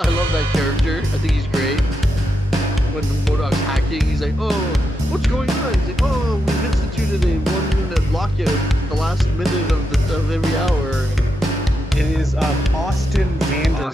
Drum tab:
CC |x---------------|----------------|----------------|----------------|
HH |----o---o---o---|o---o---o---o---|o---o---o---o---|o---o---o---o---|
SD |----o-------o--o|-o--o-------o---|----o-------o---|-o--o-------o---|
BD |o-----o---o---o-|o-----o---o---o-|o-----o---o---o-|o-----o---o---o-|

CC |----------------|----------------|----------------|
HH |o---o---o---o---|o---o---o---o---|o---o---o---o---|
SD |----o-------o---|-o--o-------o---|----o-------o---|
BD |o-----o---o---o-|o-----o---o---o-|o-----o---o---o-|